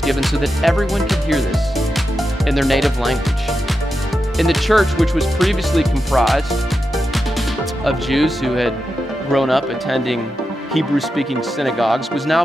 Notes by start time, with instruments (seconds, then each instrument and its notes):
0.02 analog synth bass G1, supersaw synth A3 D4 G4 A#4, synth pluck F4 A#4 D5 F5, open hi-hat
0.13 supersaw synth A3 D4 G4 A#4, closed hi-hat
0.24 kick, clap, closed hi-hat
0.35 supersaw synth A3 D4 G4 A#4, synth pluck E4 A4 A#4 E5, closed hi-hat
0.46 analog synth bass D2, supersaw synth A3 D4 G4 A#4, open hi-hat
0.57 closed hi-hat
0.68 supersaw synth A3 C4 E4 C5, synth pluck E4 A4 C5 E5, felt piano C5, kick, closed hi-hat
0.78 closed hi-hat
0.89 analog synth bass A1, open hi-hat
1.00 supersaw synth A3 C4 E4 C5, synth pluck E4 A4 C5 E5, closed hi-hat
1.11 supersaw synth A3 C4 E4 C5, felt piano D5, kick, clap, closed hi-hat
1.22 closed hi-hat
1.32 analog synth bass A1, supersaw synth A3 C4 E4 C5, synth pluck E4 A4 C5 E5, open hi-hat
1.43 supersaw synth A3 C4 E4 C5, closed hi-hat
1.54 felt piano E5, kick, closed hi-hat
1.65 closed hi-hat
1.75 analog synth bass A1, supersaw synth A3 C4 E4 C5, synth pluck D4 E4 A4 D5, open hi-hat
1.86 supersaw synth A3 C4 E4 C5, closed hi-hat
1.97 kick, clap, closed hi-hat
2.08 synth pluck A3 C4 E4 A4, supersaw synth A3 C4 E4 C5, closed hi-hat
2.19 analog synth bass A1, supersaw synth A3 C4 E4 C5, felt piano F5, open hi-hat
2.30 closed hi-hat
2.40 supersaw synth A3 D4 G4 A#4, synth pluck G4 A#4 D5 G5, kick, closed hi-hat
2.51 closed hi-hat
2.62 analog synth bass G1, open hi-hat
2.72 supersaw synth A3 D4 G4 A#4, synth pluck G4 A#4 D5 G5, closed hi-hat
2.83 supersaw synth A3 D4 G4 A#4, felt piano F5, kick, clap, closed hi-hat
2.94 closed hi-hat
3.05 analog synth bass G1, supersaw synth A3 D4 G4 A#4, synth pluck G4 A#4 D5 G5, open hi-hat
3.16 supersaw synth A3 D4 G4 A#4, closed hi-hat
3.26 kick, clap, closed hi-hat
3.37 closed hi-hat
3.48 analog synth bass G1, supersaw synth A3 D4 G4 A#4, synth pluck F4 A#4 D5 F5, open hi-hat
3.59 supersaw synth A3 D4 G4 A#4, closed hi-hat
3.70 kick, clap, closed hi-hat
3.80 supersaw synth A3 D4 G4 A#4, synth pluck D4 A4 A#4 D5, closed hi-hat
3.91 analog synth bass G1, supersaw synth A3 D4 G4 A#4, open hi-hat
4.02 closed hi-hat
4.13 supersaw synth A3 D4 F4 C5, synth pluck A4 D5 F5 A5, felt piano A4, kick, closed hi-hat
4.24 closed hi-hat
4.34 analog synth bass D2, open hi-hat
4.45 supersaw synth A3 D4 F4 C5, synth pluck A4 D5 F5 A5, closed hi-hat
4.56 supersaw synth A3 D4 F4 C5, felt piano A4, kick, clap, closed hi-hat
4.67 closed hi-hat
4.77 analog synth bass D2, supersaw synth A3 D4 F4 C5, synth pluck A4 D5 F5 A5, open hi-hat
4.88 supersaw synth A3 D4 F4 C5, closed hi-hat
4.99 felt piano C5, kick, closed hi-hat
5.10 closed hi-hat
5.21 analog synth bass D2, supersaw synth A3 D4 F4 C5, synth pluck G4 C5 D5 G5, open hi-hat
5.31 supersaw synth A3 D4 F4 C5, closed hi-hat
5.42 kick, clap, closed hi-hat
5.53 supersaw synth A3 D4 F4 C5, synth pluck E4 A4 C5 E5, closed hi-hat
5.64 analog synth bass D2, supersaw synth A3 D4 F4 C5, felt piano D5, open hi-hat
5.75 closed hi-hat
5.85 supersaw synth A#3 D4 F4 D5, synth pluck F4 A#4 D5 F5, kick, closed hi-hat
5.96 open hi-hat
6.07 analog synth bass A#1, open hi-hat
6.18 supersaw synth A#3 D4 F4 D5, synth pluck F4 A#4 D5 F5, closed hi-hat
6.29 supersaw synth A#3 D4 F4 D5, felt piano F5, kick, clap, closed hi-hat
6.39 closed hi-hat
6.50 analog synth bass A#1, supersaw synth A#3 D4 F4 D5, synth pluck F4 A#4 D5 F5, open hi-hat
6.61 supersaw synth A#3 D4 F4 D5, closed hi-hat
6.72 kick, clap, closed hi-hat
6.83 closed hi-hat
6.93 analog synth bass A#1, supersaw synth A#3 D4 F4 D5, synth pluck G4 A#4 D5 G5, open hi-hat
7.04 supersaw synth A#3 D4 F4 D5, closed hi-hat
7.15 kick, snare, clap, closed hi-hat
7.26 supersaw synth A#3 D4 F4 D5, synth pluck A4 D5 F5 A5, snare, closed hi-hat
7.37 analog synth bass A#1, supersaw synth A#3 D4 F4 D5, snare, open hi-hat
7.47 snare, closed hi-hat
7.58 acid bass G3, supersaw synth A3 C4 F4 C5, synth pluck F4 A4 C5 F5, felt piano A4, impact
7.80 acid bass A3
7.90 acid bass G3, supersaw synth A3 C4 F4 C5, synth pluck F4 A4 C5 F5
8.01 supersaw synth A3 C4 F4 C5, felt piano A4
8.12 acid bass A3
8.23 acid bass G3, supersaw synth A3 C4 F4 C5, synth pluck F4 A4 C5 F5
8.33 supersaw synth A3 C4 F4 C5
8.44 acid bass A3, felt piano D5
8.55 acid bass G3
8.66 supersaw synth A3 C4 F4 C5, synth pluck E4 A4 C5 E5
8.77 acid bass A3, supersaw synth A3 C4 F4 C5
8.87 acid bass G3
8.98 supersaw synth A3 C4 F4 C5, synth pluck C4 F4 A4 C5
9.09 supersaw synth A3 C4 F4 C5, acid bass A3, felt piano D5
9.20 acid bass G3
9.30 supersaw synth G3 D4 E4 C5, synth pluck E4 G4 C5 E5
9.41 acid bass A#3
9.52 acid bass G3
9.63 supersaw synth G3 D4 E4 C5, synth pluck E4 G4 C5 E5
9.74 supersaw synth G3 D4 E4 C5, acid bass A#3, felt piano D5
9.85 acid bass G3
9.95 supersaw synth G3 D4 E4 C5, synth pluck E4 G4 C5 E5
10.06 supersaw synth G3 D4 E4 C5, acid bass A#3
10.17 acid bass G3
10.38 supersaw synth G3 D4 E4 C5, acid bass A#3, synth pluck D4 E4 G4 D5
10.49 supersaw synth G3 D4 E4 C5, acid bass G3
10.71 supersaw synth G3 D4 E4 C5, acid bass A#3, synth pluck A#3 E4 G4 A#4
10.82 supersaw synth G3 D4 E4 C5, acid bass G3
11.03 supersaw synth A#3 D4 F4 D5, acid bass A#3, synth pluck F4 A#4 D5 F5, felt piano A#4
11.14 acid bass G3
11.35 acid bass A#3, supersaw synth A#3 D4 F4 D5, synth pluck F4 A#4 D5 F5
11.47 acid bass G3, supersaw synth A#3 D4 F4 D5, felt piano C5
11.68 acid bass A#3, supersaw synth A#3 D4 F4 D5, synth pluck F4 A#4 D5 F5
11.79 acid bass G3, supersaw synth A#3 D4 F4 D5
11.90 felt piano F5
12.01 acid bass A#3
12.11 acid bass G3, supersaw synth A#3 D4 F4 D5, synth pluck F4 A#4 D5 F5
12.22 supersaw synth A#3 D4 F4 D5
12.33 acid bass A#3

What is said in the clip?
given so that everyone could hear this in their native language. In the church, which was previously comprised of Jews who had grown up attending Hebrew speaking synagogues, was now